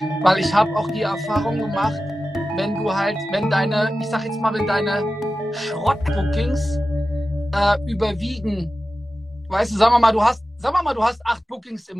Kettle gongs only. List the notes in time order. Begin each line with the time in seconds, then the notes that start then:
Already playing: D3 E4
0.44 D#4
1.36 D4
2.35 D#4
3.43 D3
4.61 D#4
6.01 D2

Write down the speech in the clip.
weil ich habe auch die Erfahrung gemacht, wenn du halt, wenn deine, ich sag jetzt mal, wenn deine Schrottbookings äh, überwiegen, weißt du, sagen wir mal, du hast, sagen wir mal, du hast acht Bookings im